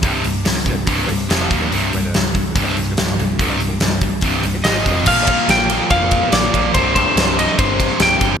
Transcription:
<<
  \new Staff \with { instrumentName = "Lead electric guitar" } { \time 4/4 \key c \minor \tempo 4 = 143 r1 | r1 | r2. ees''4 | f''4 g''4 f''4 d''4 |
c''8 c''4 ees''8 c''4 g''4 | }
  \new Staff \with { instrumentName = "Distorted electric guitar" } { \clef bass \time 4/4 \key c \minor <c, g, c>8 <c, g,>8 <c, g,>8 <c, g,>8 <c, g, c>8 <c, g,>8 <f, c f>8 <ees, bes, ees>8 | <c, g, c>8 <c, g,>8 <c, g,>8 <c, g,>8 <c, g, c>8 <c, g,>8 <c, g,>8 <c, g,>8 | <c, g, c>8 <c, g,>8 <c, g,>8 <c, g,>8 <c, g, c>8 <c, g,>8 <aes, ees aes>8 <f, c f>8 | <bes, f bes>4. <bes, f bes>2~ <bes, f bes>8 |
<c, g, c>4. <c, g, c>2~ <c, g, c>8 | }
  \new Staff \with { instrumentName = "Distorted electric guitar" } { \clef bass \time 4/4 \key c \minor <c, g, c>8 <c, g,>8 <c, g,>8 <c, g,>8 <c, g, c>8 <c, g,>8 <f, c f>8 <ees, bes, ees>8 | <c, g, c>8 <c, g,>8 <c, g,>8 <c, g,>8 <c, g, c>8 <c, g,>8 <c, g,>8 <c, g,>8 | <c, g, c>8 <c, g,>8 <c, g,>8 <c, g,>8 <c, g, c>8 <c, g,>8 <aes, ees aes>8 <f, c f>8 | <bes, f bes>2.~ <bes, f bes>8 <bes, f bes>8 |
<c, g, c>2.~ <c, g, c>8 <c, g, c>8 | }
  \new Staff \with { instrumentName = "Picked electric bass" } { \clef bass \time 4/4 \key c \minor c,,8 c,,8 c,,8 c,,8 c,,8 c,,8 f,,8 ees,,8 | c,,8 c,,8 c,,8 c,,8 c,,8 c,,8 c,,8 c,,8 | c,,8 c,,8 c,,8 c,,8 c,,8 c,,8 aes,,8 f,,8 | bes,,4 bes,,4 f,,4 bes,,8 bes,,8 |
c,,4 c,,4 g,,4 c,,8 g,,8 | }
  \new DrumStaff \with { instrumentName = "Drums" } \drummode { \time 4/4 <hho bd>8 hho8 <hho sn>8 <hho bd>8 <hho bd>8 hho8 <hho sn>8 <hho bd>8 | hho8 hho8 <hho sn>8 <hho bd>8 <hho bd>8 hho8 <hho sn>8 hho8 | <hho bd>8 hho8 <hho sn>8 <hho bd>8 <hho bd>8 hho8 <hho sn>8 <hho bd>8 | <cymc bd>8 <bd cymr>8 <cymr sn>8 cymr8 <bd cymr>8 <bd cymr>8 <cymr sn>8 <bd cymr>8 |
<bd cymr>8 <bd cymr>8 <cymr sn>8 cymr8 <bd cymr>8 <bd cymr>8 <cymr sn>8 <bd cymr>8 | }
>>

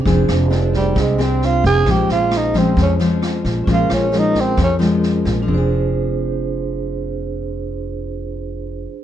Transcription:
<<
  \new Staff \with { instrumentName = "Vibraphone" } { \time 4/4 \key f \minor \tempo 4 = 133 <d' aes' c''>1 | <des' f' aes' c''>1 | <des' f' aes' bes'>1 | <d' aes' c''>1~ |
<d' aes' c''>1 | }
  \new Staff \with { instrumentName = "Tenor saxophone" } { \time 4/4 \key f \minor r4. g8 aes8 c'8 f'8 aes'8 | g'8 f'8 ees'8 c'8 des'8 r4. | f'8 des'8 ees'8 c'8 des'8 r4. | r1 |
r1 | }
  \new Staff \with { instrumentName = "Nylon-string guitar" } { \clef bass \time 4/4 \key f \minor << { <c' d' aes'>4 <c' d' aes'>4. <c' d' aes'>4. | <f aes des'>4. <f aes des'>4 <f aes des'>4. | <f aes des'>4 <f aes des'>4 r8 <f aes des'>4. | <f c' d' aes'>1~ |
<f c' d' aes'>1 | } \\ { f2 c2 | bes,2 f,2 | bes,2 f,2 | r1 |
r1 | } >> }
  \new Staff \with { instrumentName = "Upright bass" } { \clef bass \time 4/4 \key f \minor f,,8 f,,4. c,4. f,,8 | bes,,8 bes,,4. f,4. bes,,8 | bes,,8 bes,,4. f,4. bes,,8 | f,,1~ |
f,,1 | }
  \new DrumStaff \with { instrumentName = "Drums" } \drummode { \time 4/4 <bd sn>8 <ss sn>8 sn8 <bd sn>8 <bd ss sn>8 sn8 sn8 <bd sn>8 | <bd ss sn>8 sn8 <ss sn>8 <bd sn>8 <bd sn>8 sn8 <ss sn>8 <bd sn>8 | <bd sn>8 <ss sn>8 sn8 <bd sn>8 <bd ss sn>8 sn8 sn8 <bd sn>8 | r4 r4 r4 r4 |
r4 r4 r4 r4 | }
>>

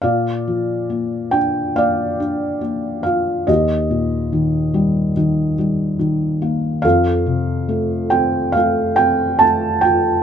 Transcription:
<<
  \new Staff \with { instrumentName = "Felt piano" } { \time 4/4 \key bes \major \tempo 4 = 70 << { f''4. g''8 f''4. f''8 | ees''2 r2 | f''4. g''8 f''8 g''8 a''8 g''8 | } \\ { d''2 d''2 | g'2 r2 | a'2 a'2 | } >> }
  \new Staff \with { instrumentName = "Felt piano" } { \time 4/4 \key bes \major bes,8 f8 bes8 d'8 bes8 d'8 bes8 f'8 | ees,8 bes,8 ees8 g8 ees8 g8 ees8 bes8 | f,8 c8 a8 c'8 a8 c'8 a8 f'8 | }
>>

